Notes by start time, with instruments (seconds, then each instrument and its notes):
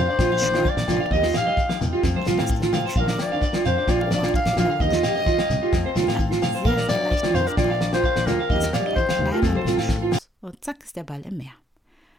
Already playing: transistor combo organ D4 F4 A#4
0.00 clarinet C5
0.07 nylon-string guitar A#3 D4 F4, clean electric guitar D5, shekere
0.19 fingered electric bass A#1, clean electric guitar F4, kick, snare, high conga, low agogo, shekere
0.32 clean electric guitar F5
0.41 nylon-string guitar F3 A#3 D4 F4, clean electric guitar D5, snare
0.54 nylon-string guitar A#3 D4 F4, clean electric guitar F4, snare, low agogo, shekere
0.65 clarinet D5, clean electric guitar F5, kick, shekere
0.77 fingered electric bass A#1, clean electric guitar D5, snare
0.88 fingered electric bass A#1, nylon-string guitar F3 A#3 D4 F4, clean electric guitar F4, snare, high conga, low conga, low agogo, shekere
1.00 clean electric guitar F5, shekere
1.11 fingered electric bass D#2, nylon-string guitar F3 A#3 D#4 G4, transistor combo organ D#4 G4, clean electric guitar D#5, clarinet D#5, kick, shekere
1.23 clean electric guitar F4, snare
1.34 nylon-string guitar F3 A#3 D#4 G4, clean electric guitar F5, clarinet F5, snare, low agogo, shekere
1.46 nylon-string guitar A#3 D#4, clean electric guitar D#5, high conga, shekere
1.57 kick, snare, shekere
1.69 clean electric guitar F5, snare, high conga, low agogo
1.81 fingered electric bass E2, snare, low conga, shekere
1.93 nylon-string guitar A#3 D#4 G4, clean electric guitar F4, shekere
2.03 fingered electric bass F2, nylon-string guitar F3 A3 F4, transistor combo organ C4 F4 A4, muted nylon-string guitar stroke, kick, snare, high conga, low agogo, shekere
2.16 clean electric guitar C5, high conga
2.26 fingered electric bass C2, nylon-string guitar F3 A3 C4 F4, clean electric guitar F4, snare, shekere
2.38 fingered electric bass A2, nylon-string guitar A3 C4 F4, clean electric guitar F5, snare, low agogo, shekere
2.50 kick, shekere
2.62 clean electric guitar F4, snare
2.73 nylon-string guitar F3 A3 C4 F4, clean electric guitar F5, snare, high conga, low conga, low agogo, shekere
2.85 clean electric guitar C5, shekere
2.96 fingered electric bass A#1, nylon-string guitar F3 A#3 D4 F4, transistor combo organ D4 A#4, clean electric guitar F5, kick, shekere
3.00 clarinet A#4
3.08 clean electric guitar D5, snare
3.19 nylon-string guitar F3 A#3 D4 F4, clarinet D5, snare, low agogo
3.31 nylon-string guitar A#3 D4 F4, clean electric guitar F5, shekere
3.41 clean electric guitar D5, kick, snare, shekere
3.53 clean electric guitar F4, snare, high conga, low agogo
3.64 fingered electric bass F2, clarinet C5, clean electric guitar F5, snare, low conga, shekere
3.77 nylon-string guitar A#3 D4 F4, clean electric guitar D5, shekere
3.87 fingered electric bass A#1, clean electric guitar F4, clarinet D5, kick, snare, high conga, low agogo, shekere
4.01 clean electric guitar F5
4.11 nylon-string guitar A#3 D4 F4, clean electric guitar D5, clarinet D5, snare, shekere
4.23 nylon-string guitar A#3 D4 F4, clean electric guitar F4, snare, low agogo, shekere
4.34 clarinet F5, kick, shekere
4.46 fingered electric bass A#1, clean electric guitar D5, snare
4.57 fingered electric bass A#1, nylon-string guitar F3 A#3 D4 F4, clean electric guitar F4, clarinet F5, snare, high conga, low agogo, shekere
4.70 clean electric guitar F5, shekere
4.80 fingered electric bass D#2, nylon-string guitar F3 A#3 D#4 G4, transistor combo organ D#4 F4 G4, clean electric guitar D#5, clarinet D#5, kick, shekere
4.92 clean electric guitar F4, snare
5.03 nylon-string guitar F3 A#3 D#4 G4, clean electric guitar F5, snare, low agogo, shekere
5.16 nylon-string guitar A#3 D#4, clean electric guitar D#5, shekere
5.26 clean electric guitar F4, kick, snare, shekere
5.38 clean electric guitar F5, snare, high conga, low agogo
5.50 fingered electric bass C2, snare, low conga, shekere
5.62 nylon-string guitar A#3 D#4 G4, clean electric guitar F4, shekere
5.73 fingered electric bass F2, nylon-string guitar A3 C4 F4, transistor combo organ C4 F4 A4, kick, snare, high conga, low agogo, shekere
5.86 clean electric guitar C5
5.96 fingered electric bass C2, nylon-string guitar A3 C4, clean electric guitar F4, snare, shekere
6.00 nylon-string guitar F4
6.08 fingered electric bass A2, nylon-string guitar C4 F4, clean electric guitar F5, snare, low agogo
6.19 kick, shekere
6.31 clean electric guitar F4, snare
6.42 nylon-string guitar A3 C4 F4, clean electric guitar F5, snare, high conga, low conga, low agogo, shekere
6.55 clean electric guitar C5, shekere
6.65 fingered electric bass A#1, nylon-string guitar A#3 D4 F4, transistor combo organ D4 A#4, clarinet A#4, clean electric guitar F5, muted nylon-string guitar stroke, kick, shekere
6.77 clean electric guitar D5, snare
6.88 nylon-string guitar F3 A#3 D4 F4, clarinet D5, snare, low agogo, shekere
7.00 nylon-string guitar A#3 D4 F4
7.11 clean electric guitar D5, kick, snare, shekere
7.23 clean electric guitar F4, snare, high conga, low agogo
7.34 fingered electric bass F2, clarinet C5, clean electric guitar F5, snare, low conga, shekere
7.47 nylon-string guitar A#3 D4 F4, clarinet A#4, clean electric guitar D5
7.57 fingered electric bass A#1, clean electric guitar F4, clarinet D5, kick, snare, high conga, low agogo, shekere
7.70 clean electric guitar F5
7.80 nylon-string guitar F3 A#3 D4 F4, clean electric guitar D5, snare
7.92 nylon-string guitar A#3 D4 F4, clean electric guitar F4, clarinet C5, snare, low agogo, shekere
8.04 clean electric guitar F5, kick, shekere
8.16 fingered electric bass A#1, clean electric guitar D5, snare
8.26 fingered electric bass D2, nylon-string guitar F3 A#3 D4 F4, clean electric guitar F4, clarinet A#4, snare, high conga, low conga, low agogo, shekere
8.40 clean electric guitar F5, shekere
8.50 fingered electric bass D#2, nylon-string guitar F3 A#3 D#4 G4, transistor combo organ D#4 G4, clean electric guitar D#5, kick, shekere
8.62 muted clean electric guitar stroke, snare
8.73 nylon-string guitar F3 A#3 D#4 G4, clarinet D5, clean electric guitar F5, snare, low agogo, shekere
8.84 nylon-string guitar A#3 D#4 G4, clean electric guitar D#5, shekere
8.95 clarinet C5, kick, shekere
9.08 clean electric guitar F5, snare, high conga, low agogo
9.19 fingered electric bass D#2, low conga
9.31 nylon-string guitar A#3 D#4 G4, clean electric guitar F4, clarinet A#4, shekere
9.42 fingered electric bass F2, nylon-string guitar A3 C4 F4, transistor combo organ C4 A4, clarinet A4, kick, snare, high conga, low agogo, shekere
9.55 clean electric guitar C5, high conga, low conga
9.65 fingered electric bass C2, nylon-string guitar A3 C4 F4, clean electric guitar F4, snare, shekere
9.77 fingered electric bass A2, nylon-string guitar C4 F4, clean electric guitar F5, snare, low agogo, shekere
9.89 kick, snare, shekere
10.02 clean electric guitar F4
10.12 nylon-string guitar A3 C4 F4, clean electric guitar F5, snare, low conga, low agogo, shekere